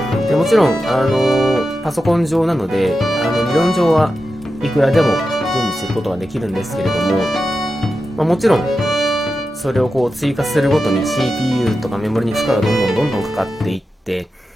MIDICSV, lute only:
0, 0, Header, 1, 2, 480
1, 0, Start_track
1, 0, Key_signature, 2, "major"
1, 0, Tempo, 320856
1, 177, Time_signature, 6, 3, 24, 8
1, 20582, End_track
2, 0, Start_track
2, 0, Title_t, "Lute"
2, 0, Program_c, 0, 24
2, 0, Note_on_c, 0, 47, 64
2, 169, Note_on_c, 0, 49, 71
2, 188, Note_off_c, 0, 47, 0
2, 400, Note_off_c, 0, 49, 0
2, 418, Note_on_c, 0, 49, 74
2, 649, Note_off_c, 0, 49, 0
2, 655, Note_on_c, 0, 50, 71
2, 875, Note_off_c, 0, 50, 0
2, 881, Note_on_c, 0, 52, 67
2, 1252, Note_off_c, 0, 52, 0
2, 1258, Note_on_c, 0, 50, 71
2, 1590, Note_off_c, 0, 50, 0
2, 1608, Note_on_c, 0, 50, 58
2, 2516, Note_off_c, 0, 50, 0
2, 4018, Note_on_c, 0, 47, 71
2, 4249, Note_on_c, 0, 49, 57
2, 4268, Note_off_c, 0, 47, 0
2, 4497, Note_off_c, 0, 49, 0
2, 4503, Note_on_c, 0, 50, 64
2, 4875, Note_off_c, 0, 50, 0
2, 4890, Note_on_c, 0, 52, 72
2, 4985, Note_off_c, 0, 52, 0
2, 4991, Note_on_c, 0, 50, 71
2, 5224, Note_on_c, 0, 54, 79
2, 5235, Note_off_c, 0, 50, 0
2, 5672, Note_off_c, 0, 54, 0
2, 5703, Note_on_c, 0, 49, 58
2, 5928, Note_off_c, 0, 49, 0
2, 6891, Note_on_c, 0, 47, 63
2, 7129, Note_on_c, 0, 49, 65
2, 7147, Note_off_c, 0, 47, 0
2, 7370, Note_off_c, 0, 49, 0
2, 7376, Note_on_c, 0, 50, 69
2, 7707, Note_off_c, 0, 50, 0
2, 7713, Note_on_c, 0, 52, 87
2, 7822, Note_off_c, 0, 52, 0
2, 7828, Note_on_c, 0, 50, 72
2, 8082, Note_on_c, 0, 54, 74
2, 8096, Note_off_c, 0, 50, 0
2, 8764, Note_off_c, 0, 54, 0
2, 9772, Note_on_c, 0, 47, 64
2, 10018, Note_on_c, 0, 49, 58
2, 10028, Note_off_c, 0, 47, 0
2, 10246, Note_off_c, 0, 49, 0
2, 10268, Note_on_c, 0, 50, 72
2, 10605, Note_off_c, 0, 50, 0
2, 10611, Note_on_c, 0, 52, 89
2, 10977, Note_on_c, 0, 54, 71
2, 10991, Note_off_c, 0, 52, 0
2, 11652, Note_off_c, 0, 54, 0
2, 12654, Note_on_c, 0, 47, 76
2, 12884, Note_off_c, 0, 47, 0
2, 12919, Note_on_c, 0, 49, 61
2, 13129, Note_off_c, 0, 49, 0
2, 13135, Note_on_c, 0, 50, 75
2, 14041, Note_off_c, 0, 50, 0
2, 15535, Note_on_c, 0, 47, 72
2, 15787, Note_off_c, 0, 47, 0
2, 15797, Note_on_c, 0, 49, 63
2, 16014, Note_off_c, 0, 49, 0
2, 16032, Note_on_c, 0, 50, 74
2, 16358, Note_off_c, 0, 50, 0
2, 16364, Note_on_c, 0, 52, 83
2, 16481, Note_off_c, 0, 52, 0
2, 16487, Note_on_c, 0, 50, 75
2, 16722, Note_on_c, 0, 54, 84
2, 16742, Note_off_c, 0, 50, 0
2, 17219, Note_on_c, 0, 52, 62
2, 17226, Note_off_c, 0, 54, 0
2, 17443, Note_off_c, 0, 52, 0
2, 18418, Note_on_c, 0, 50, 96
2, 18624, Note_off_c, 0, 50, 0
2, 18630, Note_on_c, 0, 49, 78
2, 18892, Note_off_c, 0, 49, 0
2, 18910, Note_on_c, 0, 47, 78
2, 19239, Note_off_c, 0, 47, 0
2, 19262, Note_on_c, 0, 45, 73
2, 19377, Note_off_c, 0, 45, 0
2, 19383, Note_on_c, 0, 47, 65
2, 19603, Note_off_c, 0, 47, 0
2, 19621, Note_on_c, 0, 45, 62
2, 20287, Note_off_c, 0, 45, 0
2, 20582, End_track
0, 0, End_of_file